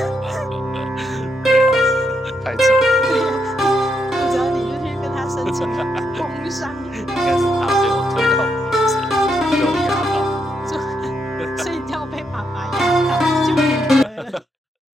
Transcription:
0.00 1.70 C2 soft
0.00 2.33 G2 medium
0.00 0.48 C3 medium
0.00 0.89 G4 medium
0.48 1.10 C3 soft
1.10 2.97 C3 medium
1.45 1.72 C5 medium
1.70 4.19 C2 medium
1.70 2.59 A#4 medium
2.33 4.81 G2 medium
2.59 2.81 C5 medium
2.81 3.03 A#4 medium
2.97 3.58 C3 medium
3.03 3.15 A#4 medium
3.15 3.58 A4 medium
3.58 5.44 C3 medium
3.58 4.11 G4 medium
4.12 6.07 F4 medium
4.19 6.66 C2 medium
4.82 7.29 G2 medium
5.44 6.06 C3 medium
6.06 7.93 C3 medium
6.67 9.15 C2 medium
7.08 7.15 G4 medium
7.16 7.68 F4 medium
7.30 9.76 G2 medium
7.68 8.19 G4 medium
7.93 8.53 C3 medium
8.18 8.73 A#4 medium
8.53 10.40 C3 medium
8.72 9.10 A4 medium
9.11 9.28 G4 medium
9.15 11.63 C2 medium
9.28 9.41 F4 medium
9.41 9.53 D#4 medium
9.52 9.64 D4 medium
9.63 9.73 D#4 medium
9.74 12.26 G2 medium
9.74 9.87 F4 medium
9.89 9.95 G4 medium
9.96 10.03 F4 medium
10.03 11.79 G4 medium
10.40 11.02 C3 medium
11.02 12.88 C3 medium
11.64 14.03 C2 medium
12.26 14.03 G2 medium
12.72 12.79 G4 medium
12.79 13.20 F4 medium
12.88 13.50 C3 medium
13.20 13.53 D#4 medium
13.50 14.03 C3 medium
13.57 13.89 D4 medium
13.89 14.03 C4 medium

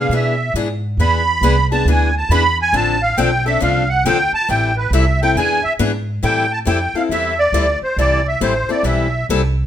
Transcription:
0.00 0.11 B3 soft
0.00 0.12 D4 medium
0.00 0.11 G#4 medium
0.00 0.13 F5 medium
0.09 0.53 B2 medium
0.09 0.33 E3 medium
0.09 0.34 B3 medium
0.09 0.34 D4 medium
0.09 0.34 G#4 medium
0.14 0.54 E5 medium
0.54 0.97 G#2 medium
0.54 0.67 E3 medium
0.54 0.67 B3 medium
0.54 0.67 D4 medium
0.54 0.67 G#4 loud
0.97 1.40 E2 medium
0.97 1.21 E3 medium
0.97 1.21 B3 medium
0.97 1.21 D4 medium
0.97 1.21 G#4 medium
0.97 1.67 B5 medium
1.41 1.84 C2 medium
1.41 1.54 E3 medium
1.41 1.55 B3 medium
1.41 1.54 D4 loud
1.41 1.55 G#4 medium
1.72 1.87 B3 soft
1.72 1.86 D4 medium
1.72 1.86 G#4 medium
1.72 1.87 A5 medium
1.85 2.28 D2 medium
1.85 2.09 E3 medium
1.85 2.09 B3 medium
1.85 2.09 D4 medium
1.85 2.09 G#4 medium
1.90 2.15 G#5 medium
2.18 2.31 A5 medium
2.29 2.72 E2 medium
2.29 2.42 E3 medium
2.29 2.42 B3 loud
2.29 2.42 D4 medium
2.29 2.42 G#4 loud
2.29 2.58 B5 loud
2.62 2.75 G#5 loud
2.73 3.16 A1 medium
2.73 2.95 D3 medium
2.73 2.95 F3 medium
2.73 2.95 C4 medium
2.73 2.95 D4 medium
2.73 2.96 A4 medium
2.73 3.02 A5 loud
3.02 3.17 F5 loud
3.18 3.60 B1 medium
3.18 3.29 D3 medium
3.18 3.29 F3 medium
3.18 3.29 C4 medium
3.18 3.29 D4 loud
3.18 3.29 A4 loud
3.18 3.44 G5 medium
3.46 3.61 C4 medium
3.46 3.61 D4 medium
3.46 3.61 A4 medium
3.46 3.61 E5 medium
3.60 4.04 C2 medium
3.60 3.82 D3 medium
3.60 3.82 F3 medium
3.60 3.83 C4 medium
3.60 3.83 D4 medium
3.60 3.83 A4 medium
3.60 3.89 F5 medium
3.89 4.04 F#5 medium
4.05 4.30 D2 medium
4.05 4.16 D3 medium
4.05 4.17 F3 medium
4.05 4.17 C4 loud
4.05 4.17 D4 medium
4.05 4.17 A4 medium
4.05 4.32 G5 loud
4.32 4.49 A5 loud
4.32 muted upright bass stroke soft
4.48 4.90 A1 medium
4.48 4.70 E3 medium
4.48 4.70 G3 medium
4.48 4.70 C4 medium
4.48 4.70 E4 medium
4.48 4.71 A4 medium
4.48 4.76 G5 medium
4.77 4.92 B4 medium
4.91 5.33 C2 medium
4.91 5.04 E3 medium
4.91 5.04 G3 medium
4.91 5.04 C4 medium
4.91 5.04 E4 medium
4.91 5.04 A4 medium
4.91 5.20 E5 medium
5.22 5.37 C4 soft
5.22 5.37 E4 medium
5.22 5.36 A4 medium
5.22 5.36 G5 loud
5.35 5.61 E2 loud
5.35 5.58 E3 medium
5.35 5.58 B3 medium
5.35 5.58 D4 medium
5.35 5.58 G#4 medium
5.35 5.64 G#5 loud
5.64 5.73 E5 loud
5.64 muted upright bass stroke soft
5.79 6.22 G#2 medium
5.79 5.91 E3 medium
5.79 5.91 B3 medium
5.79 5.91 D4 loud
5.79 5.91 G#4 loud
6.23 6.65 A2 medium
6.23 6.44 E3 medium
6.23 6.45 G3 medium
6.23 6.45 C4 medium
6.23 6.45 E4 medium
6.23 6.45 A4 medium
6.23 6.52 G5 loud
6.52 6.59 A5 medium
6.65 6.92 F2 medium
6.65 6.77 E3 medium
6.65 6.78 G3 medium
6.65 6.78 C4 medium
6.65 6.78 E4 medium
6.65 6.78 A4 medium
6.65 6.96 G5 medium
6.93 7.10 C4 soft
6.93 7.10 E4 medium
6.93 7.10 A4 medium
6.93 7.02 F5 medium
6.93 muted upright bass stroke soft
7.09 7.52 E2 medium
7.09 7.32 E3 medium
7.09 7.33 G3 medium
7.09 7.32 C4 medium
7.09 7.33 E4 medium
7.09 7.33 A4 medium
7.09 7.39 E5 medium
7.39 7.79 D5 medium
7.52 7.79 D2 medium
7.52 7.65 E3 medium
7.52 7.65 G3 medium
7.52 7.65 C4 medium
7.52 7.65 E4 medium
7.52 7.65 A4 loud
7.81 7.97 C5 medium
7.81 muted upright bass stroke soft
7.97 8.39 C2 medium
7.97 8.20 E3 medium
7.97 8.19 G3 medium
7.97 8.19 C4 medium
7.97 8.20 E4 medium
7.97 8.20 A4 medium
7.97 8.27 D5 loud
8.28 8.41 E5 medium
8.41 8.67 A1 medium
8.41 8.53 E3 medium
8.41 8.53 G3 medium
8.41 8.52 C4 medium
8.41 8.53 E4 medium
8.41 8.52 A4 medium
8.41 8.70 C5 medium
8.69 8.83 C4 soft
8.69 8.84 E4 soft
8.69 8.84 A4 medium
8.69 8.86 D5 medium
8.69 muted upright bass stroke soft
8.83 9.26 B1 medium
8.83 9.06 E3 medium
8.83 9.06 G3 medium
8.83 9.06 C4 medium
8.83 9.06 E4 medium
8.83 9.07 A4 medium
8.83 9.26 E5 medium
9.29 9.66 C2 loud
9.29 9.41 E3 medium
9.29 9.41 G3 loud
9.29 9.41 C4 medium
9.29 9.41 E4 medium
9.29 9.41 A4 loud

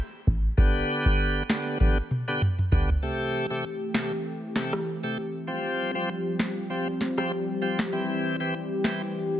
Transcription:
0.27 0.52 A1 medium
0.27 kick medium
0.57 0.83 G1 loud
0.57 1.43 D3 medium
0.57 1.43 B3 medium
0.57 1.43 G4 loud
0.57 kick loud
1.06 1.42 G1 medium
1.49 1.78 D3 medium
1.49 1.78 B3 medium
1.49 1.78 G4 medium
1.49 finger snap loud
1.49 snare loud
1.80 1.98 D3 medium
1.80 1.98 B3 medium
1.80 1.98 G4 loud
1.80 kick loud
1.80 high tom medium
2.11 mid tom medium
2.28 2.42 D3 medium
2.28 2.42 B3 medium
2.28 2.42 G4 medium
2.42 mid tom medium
2.59 mid tom medium
2.72 2.97 G1 loud
2.72 2.90 D3 medium
2.72 2.90 B3 medium
2.72 2.90 G4 medium
2.72 floor tom loud
2.89 floor tom medium
3.02 3.46 C3 medium
3.02 5.45 E3 medium
3.02 3.46 A3 medium
3.02 5.45 A3 medium
3.02 9.39 C4 medium
3.02 5.45 G4 medium
3.02 3.46 G4 loud
3.50 3.64 C3 medium
3.50 3.64 A3 medium
3.50 3.65 G4 medium
3.94 4.12 C3 medium
3.94 4.12 A3 medium
3.94 4.12 G4 medium
3.94 finger snap medium
3.94 snare loud
4.56 4.73 C3 medium
4.56 4.73 A3 medium
4.56 4.74 G4 medium
4.56 finger snap medium
4.56 snare loud
4.73 cross-stick loud
5.03 5.17 C3 medium
5.03 5.18 A3 medium
5.03 5.18 G4 medium
5.47 5.91 F3 medium
5.47 7.90 F3 medium
5.47 9.39 G3 medium
5.47 5.91 C4 medium
5.47 9.39 G4 medium
5.47 5.91 G4 medium
5.95 6.09 F3 medium
5.95 6.09 C4 medium
5.95 6.10 G4 medium
6.39 finger snap medium
6.39 snare loud
6.70 6.88 F3 medium
6.70 6.88 C4 medium
6.70 6.88 G4 loud
7.01 snare medium
7.18 7.32 F3 medium
7.18 7.32 C4 medium
7.18 7.32 G4 medium
7.18 cross-stick medium
7.62 7.79 F3 medium
7.62 7.80 C4 medium
7.62 7.80 G4 medium
7.79 finger snap medium
7.79 snare medium
7.92 9.39 E3 medium
7.92 8.36 E3 medium
7.92 8.36 C4 medium
7.92 8.36 G4 medium
8.40 8.54 E3 medium
8.40 8.54 C4 medium
8.40 8.55 G4 medium
8.84 9.02 E3 medium
8.84 9.02 C4 medium
8.84 9.02 G4 medium
8.84 finger snap loud
8.84 snare loud

